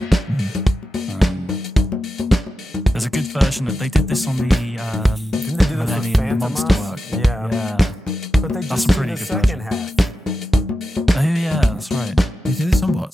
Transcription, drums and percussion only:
0.00 high conga
0.12 kick, snare, closed hi-hat, muted conga
0.39 open hi-hat
0.55 closed hi-hat, low conga
0.67 kick, closed hi-hat
0.83 muted conga
0.94 open hi-hat, high conga
1.10 closed hi-hat
1.22 kick, snare, closed hi-hat
1.49 open hi-hat, low conga
1.64 closed hi-hat
1.76 kick, closed hi-hat, low conga
1.92 muted conga, high conga
2.04 open hi-hat
2.18 closed hi-hat, high conga
2.31 kick, snare, closed hi-hat, muted conga
2.47 muted conga
2.59 open hi-hat
2.74 closed hi-hat, low conga
2.86 kick, closed hi-hat, muted conga
3.02 muted conga
3.13 open hi-hat, high conga
3.30 closed hi-hat
3.41 kick, snare, closed hi-hat
3.56 muted conga
3.68 open hi-hat, low conga
3.84 closed hi-hat
3.96 kick, closed hi-hat, muted conga, low conga
4.11 high conga
4.23 open hi-hat
4.38 closed hi-hat, high conga
4.51 kick, snare, closed hi-hat, muted conga
4.78 open hi-hat
4.93 closed hi-hat, low conga
5.05 kick, closed hi-hat
5.33 open hi-hat, high conga
5.49 closed hi-hat
5.60 kick, snare, closed hi-hat
5.87 open hi-hat, low conga
6.03 closed hi-hat
6.15 kick, closed hi-hat
6.30 high conga
6.42 open hi-hat
6.57 closed hi-hat, high conga
6.70 kick, snare, closed hi-hat, high conga
6.97 open hi-hat
7.13 closed hi-hat, low conga
7.25 kick, closed hi-hat
7.52 open hi-hat, high conga
7.68 closed hi-hat
7.79 kick, snare, closed hi-hat
8.07 open hi-hat, low conga
8.23 closed hi-hat
8.34 kick, closed hi-hat, low conga
8.50 muted conga, high conga
8.62 open hi-hat
8.76 closed hi-hat, high conga
8.89 kick, snare, closed hi-hat
9.04 muted conga
9.16 open hi-hat
9.32 closed hi-hat, low conga
9.44 kick, closed hi-hat, muted conga
9.71 open hi-hat, high conga
9.88 closed hi-hat
9.99 kick, snare, closed hi-hat
10.26 open hi-hat, low conga
10.42 closed hi-hat
10.53 kick, closed hi-hat, muted conga, low conga
10.69 high conga
10.81 open hi-hat
10.95 closed hi-hat, high conga
11.08 kick, snare, closed hi-hat, muted conga
11.24 muted conga
11.35 open hi-hat
11.51 closed hi-hat, low conga
11.63 kick, closed hi-hat, muted conga
11.79 muted conga
11.91 open hi-hat, high conga
12.07 closed hi-hat
12.18 kick, snare, closed hi-hat
12.45 open hi-hat, low conga
12.61 closed hi-hat
12.73 kick, closed hi-hat, muted conga, low conga
12.88 high conga

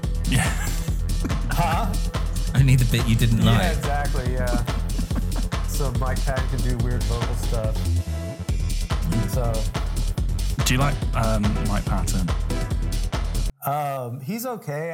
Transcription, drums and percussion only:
0.03 kick, closed hi-hat, tambourine, shaker
0.15 closed hi-hat, shaker
0.24 snare, open hi-hat, tambourine, shaker
0.35 closed hi-hat, shaker
0.46 kick, snare, clap, closed hi-hat, tambourine, shaker
0.57 closed hi-hat, shaker
0.67 snare, open hi-hat, tambourine, shaker
0.78 snare, closed hi-hat, shaker
0.88 kick, tambourine, shaker
0.99 closed hi-hat, shaker
1.09 open hi-hat, tambourine, shaker
1.20 closed hi-hat, shaker
1.30 kick, snare, clap, closed hi-hat, tambourine, shaker
1.41 closed hi-hat, shaker
1.51 open hi-hat, shaker
1.63 closed hi-hat, shaker
1.73 kick, closed hi-hat, tambourine, shaker
1.84 closed hi-hat, shaker
1.94 open hi-hat, tambourine, shaker
2.05 closed hi-hat, shaker
2.15 kick, snare, clap, closed hi-hat, tambourine, shaker
2.26 closed hi-hat, shaker
2.36 open hi-hat, tambourine, shaker
2.47 closed hi-hat, shaker
2.57 kick, tambourine, shaker
2.68 closed hi-hat, shaker
2.78 snare, open hi-hat, tambourine, shaker
2.89 closed hi-hat, shaker
2.99 kick, snare, clap, closed hi-hat, tambourine, shaker
3.11 snare, closed hi-hat, shaker
3.21 open hi-hat, tambourine, shaker
3.32 closed hi-hat, shaker
3.42 kick, closed hi-hat, tambourine, shaker
3.52 closed hi-hat, shaker
3.63 snare, open hi-hat, tambourine, shaker
3.74 closed hi-hat, shaker
3.84 kick, snare, clap, closed hi-hat, tambourine, shaker
3.95 closed hi-hat, shaker
4.05 open hi-hat, tambourine, shaker
4.16 snare, closed hi-hat, shaker
4.25 kick, tambourine, shaker
4.37 closed hi-hat, shaker
4.47 open hi-hat, tambourine, shaker
4.58 closed hi-hat, shaker
4.68 kick, snare, clap, closed hi-hat, tambourine, shaker
4.79 closed hi-hat, shaker
4.90 open hi-hat, shaker
5.01 closed hi-hat, shaker
5.11 kick, closed hi-hat, tambourine, shaker
5.22 closed hi-hat, shaker
5.32 open hi-hat, tambourine, shaker
5.43 closed hi-hat, shaker
5.52 kick, snare, clap, closed hi-hat, tambourine, shaker
5.64 closed hi-hat, shaker
5.74 open hi-hat, tambourine, shaker
5.85 closed hi-hat, shaker
5.95 kick, tambourine, shaker
6.06 closed hi-hat, shaker
6.16 snare, open hi-hat, tambourine, shaker
6.27 closed hi-hat, shaker
6.37 kick, snare, clap, closed hi-hat, tambourine, shaker
6.49 snare, closed hi-hat, shaker
6.58 open hi-hat, tambourine, shaker
6.70 closed hi-hat, shaker
6.80 kick, closed hi-hat, tambourine, shaker
6.91 closed hi-hat, shaker
7.01 snare, open hi-hat, tambourine, shaker
7.11 snare, closed hi-hat, tambourine, shaker
7.22 kick, snare, clap, closed hi-hat, tambourine, shaker
7.33 closed hi-hat, shaker
7.43 snare, open hi-hat, tambourine, shaker
7.54 closed hi-hat, shaker
7.64 kick, open hi-hat, shaker
7.75 snare, closed hi-hat, tambourine, shaker
7.85 open hi-hat, shaker
7.96 closed hi-hat, open hi-hat, shaker
8.49 kick, closed hi-hat, tambourine, crash, shaker
8.60 closed hi-hat, mid tom, shaker
8.70 open hi-hat, tambourine, shaker
8.81 closed hi-hat, shaker
8.90 kick, snare, clap, closed hi-hat, tambourine, shaker
9.02 closed hi-hat, shaker
9.12 mid tom, open hi-hat, tambourine, shaker
9.23 closed hi-hat, mid tom, shaker
9.33 kick, tambourine, shaker
9.44 closed hi-hat, mid tom, shaker
9.54 snare, open hi-hat, tambourine, shaker
9.65 closed hi-hat, shaker
9.75 kick, snare, clap, closed hi-hat, tambourine, shaker
9.86 snare, closed hi-hat, shaker
9.97 open hi-hat, tambourine, shaker
10.08 closed hi-hat, shaker
10.18 kick, closed hi-hat, tambourine, shaker
10.28 closed hi-hat, mid tom, shaker
10.38 snare, open hi-hat, tambourine, shaker
10.50 closed hi-hat, shaker
10.60 kick, snare, clap, closed hi-hat, tambourine, shaker
10.71 closed hi-hat, shaker
10.81 mid tom, open hi-hat, tambourine, shaker
10.92 snare, closed hi-hat, mid tom, shaker
11.02 kick, tambourine, shaker
11.13 closed hi-hat, mid tom, shaker
11.23 open hi-hat, tambourine, shaker
11.34 closed hi-hat, shaker
11.44 kick, snare, clap, closed hi-hat, tambourine, shaker
11.55 closed hi-hat, shaker
11.66 open hi-hat, shaker
11.77 closed hi-hat, shaker
11.87 kick, closed hi-hat, tambourine, shaker
11.98 closed hi-hat, mid tom, shaker
12.08 open hi-hat, tambourine, shaker
12.19 closed hi-hat, shaker
12.28 kick, snare, clap, closed hi-hat, tambourine, shaker
12.40 closed hi-hat, shaker
12.50 mid tom, open hi-hat, tambourine, shaker
12.61 closed hi-hat, mid tom, shaker
12.70 kick, tambourine, shaker
12.82 closed hi-hat, mid tom, shaker
12.92 snare, open hi-hat, tambourine, shaker
13.03 closed hi-hat, shaker
13.13 kick, snare, clap, closed hi-hat, tambourine, shaker
13.25 snare, closed hi-hat, shaker
13.34 open hi-hat, tambourine, shaker
13.46 closed hi-hat, shaker

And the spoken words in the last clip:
Yeah. Huh? Only the bit you didn't like. Yeah, exactly. Yeah. so Mike Patton could do weird vocal stuff. So Do you like um, Mike Patton? Um, he's okay.